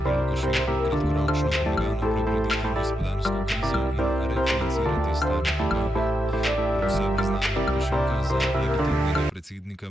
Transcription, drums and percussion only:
0.55 clap loud
1.28 high woodblock medium
1.53 clap loud
1.77 high woodblock medium
2.51 clap loud
2.51 high woodblock medium
3.25 high woodblock medium
3.50 clap loud
3.74 high woodblock medium
4.48 clap loud
5.22 high woodblock medium
5.47 clap loud
5.71 high woodblock medium
6.45 clap loud
7.18 high woodblock medium
7.43 clap loud
7.68 high woodblock medium
8.42 clap loud
9.15 high woodblock medium

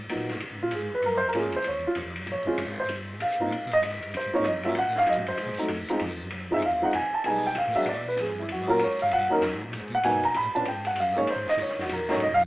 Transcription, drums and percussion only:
0.09 hi-hat pedal medium
0.09 ride medium
0.29 snare soft
0.29 ride soft
0.40 ride medium
0.71 hi-hat pedal medium
0.71 ride medium
1.02 ride medium
1.33 hi-hat pedal medium
1.33 ride medium
1.52 ride soft
1.64 ride medium
1.95 hi-hat pedal soft
1.95 ride medium
2.16 ride soft
2.27 ride medium
2.58 hi-hat pedal soft
2.58 ride medium
2.89 ride medium
3.20 hi-hat pedal soft
3.20 ride medium
3.52 ride medium
3.71 ride soft
3.83 hi-hat pedal medium
3.83 ride medium
4.02 ride soft
4.14 ride medium
4.44 hi-hat pedal medium
4.44 ride medium
4.63 ride medium
4.75 ride medium
4.96 snare soft
5.07 hi-hat pedal medium
5.07 ride medium
5.26 ride soft
5.37 ride medium
5.68 hi-hat pedal soft
5.68 ride medium
5.88 ride soft
5.99 ride medium
6.30 hi-hat pedal medium
6.30 ride medium
6.62 ride medium
6.93 hi-hat pedal soft
6.93 ride medium
7.24 ride medium
7.55 hi-hat pedal medium
7.55 ride medium
7.75 ride soft
7.86 ride medium
8.17 hi-hat pedal medium
8.17 ride medium
8.49 ride medium
8.79 hi-hat pedal soft
8.79 ride medium
8.99 ride soft
9.11 ride medium
9.42 snare soft
9.42 hi-hat pedal medium
9.42 ride medium
9.62 kick medium
9.73 ride medium
10.03 hi-hat pedal medium
10.03 ride medium
10.23 ride soft
10.34 ride medium
10.65 hi-hat pedal soft
10.65 ride medium
10.85 ride soft
10.96 ride medium
11.27 hi-hat pedal medium
11.27 ride medium
11.47 snare soft
11.58 ride medium
11.69 snare soft
11.79 snare soft
11.89 hi-hat pedal soft
11.89 ride medium
12.09 snare medium
12.09 ride soft
12.20 ride medium

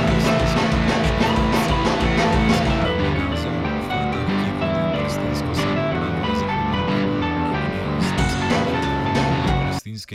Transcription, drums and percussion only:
0.07 kick loud
0.07 crash medium
0.24 snare loud
0.39 kick loud
0.39 crash medium
0.56 snare loud
0.71 kick loud
0.71 crash medium
0.88 snare loud
1.04 kick loud
1.04 crash medium
1.20 snare loud
1.36 kick loud
1.36 crash medium
1.52 snare loud
1.68 kick loud
1.68 crash medium
1.85 snare loud
2.00 kick loud
2.00 crash medium
2.17 snare loud
2.32 kick loud
2.32 crash medium
2.49 snare loud
2.65 kick loud
2.65 snare medium
2.81 floor tom loud
8.18 kick loud
8.18 crash loud
8.50 snare loud
8.50 ride medium
8.82 ride medium
9.15 snare loud
9.15 ride medium
9.47 kick loud
9.47 ride medium

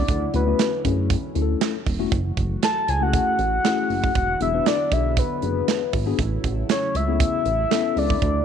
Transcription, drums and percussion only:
0.08 kick loud
0.08 closed hi-hat medium
0.34 closed hi-hat medium
0.59 snare loud
0.59 clap medium
0.59 closed hi-hat loud
0.85 kick medium
0.85 closed hi-hat medium
1.10 kick loud
1.10 closed hi-hat loud
1.35 closed hi-hat medium
1.61 snare loud
1.61 clap medium
1.61 closed hi-hat medium
1.87 kick medium
1.87 open hi-hat medium
2.12 kick loud
2.12 closed hi-hat medium
2.37 kick medium
2.37 closed hi-hat medium
2.63 snare loud
2.63 clap medium
2.63 closed hi-hat loud
2.88 closed hi-hat medium
3.13 kick loud
3.13 closed hi-hat loud
3.39 closed hi-hat medium
3.65 snare loud
3.65 clap medium
3.65 closed hi-hat medium
3.90 open hi-hat medium
4.04 kick medium
4.15 kick loud
4.15 closed hi-hat medium
4.41 closed hi-hat medium
4.66 snare loud
4.66 clap medium
4.66 closed hi-hat medium
4.92 kick loud
4.92 closed hi-hat medium
5.17 kick loud
5.17 closed hi-hat loud
5.42 closed hi-hat medium
5.68 snare loud
5.68 clap medium
5.68 closed hi-hat medium
5.93 kick medium
5.93 open hi-hat medium
6.19 kick loud
6.19 closed hi-hat medium
6.44 kick medium
6.44 closed hi-hat medium
6.69 snare loud
6.69 clap medium
6.69 closed hi-hat loud
6.95 closed hi-hat medium
7.20 kick loud
7.20 closed hi-hat loud
7.45 closed hi-hat medium
7.71 snare loud
7.71 clap medium
7.71 closed hi-hat medium
7.97 open hi-hat medium
8.10 kick medium
8.22 kick loud
8.22 closed hi-hat medium

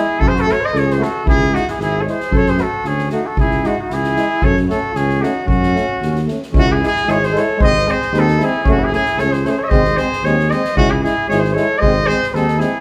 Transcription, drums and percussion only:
0.21 kick medium
0.36 snare soft
0.48 snare soft
0.75 snare soft
0.90 snare soft
1.02 snare soft
1.27 kick loud
1.55 snare soft
1.67 snare soft
1.80 snare soft
2.07 snare soft
2.20 snare soft
2.32 kick medium
2.46 snare soft
2.57 snare soft
2.84 snare soft
2.98 snare soft
3.09 snare soft
3.37 kick medium
3.51 snare soft
3.63 snare soft
3.90 snare soft
4.04 snare soft
4.16 snare soft
4.42 kick medium
4.56 snare soft
4.69 snare soft
4.95 snare soft
5.09 snare soft
5.23 snare soft
5.48 kick medium
5.63 snare soft
5.76 snare soft
6.02 snare soft
6.15 snare soft
6.28 snare soft
6.42 snare soft
6.54 kick loud
6.83 snare soft
6.96 snare soft
7.08 snare soft
7.22 snare soft
7.35 snare soft
7.61 kick loud
7.88 snare soft
8.01 snare soft
8.14 snare soft
8.27 snare soft
8.39 snare soft
8.66 kick medium
8.92 snare soft
9.05 snare soft
9.18 snare soft
9.32 snare soft
9.45 snare soft
9.71 kick medium
9.84 snare soft
9.97 snare soft
10.12 snare soft
10.24 snare soft
10.39 snare soft
10.51 snare soft
10.64 snare soft
10.77 kick medium
11.04 snare soft
11.30 snare soft
11.44 snare soft
11.56 snare soft
11.82 kick medium
12.09 snare soft
12.22 snare soft
12.35 snare soft
12.48 snare soft
12.60 snare soft

